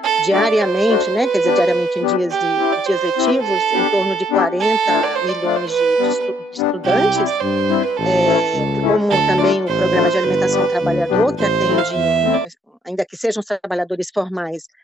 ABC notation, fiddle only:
X:1
M:2/4
L:1/16
Q:1/4=106
K:Gmix
V:1 name="Fiddle"
A2 d2 c4 | B6 z2 | G3 d c3 B | A6 z2 |
A3 d c d2 c | B4 z4 | G3 d c3 B | A6 z2 |
A2 d2 c4 | B6 z2 | c3 f e3 d |]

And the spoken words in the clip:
diariamente, né, quer dizer, diariamente em dias, de, dias letivos, em torno de 40 milhões de, de, estu, de estudantes, é, como também o programa de alimentação trabalhador, que atende, ainda que sejam trabalhadores formais,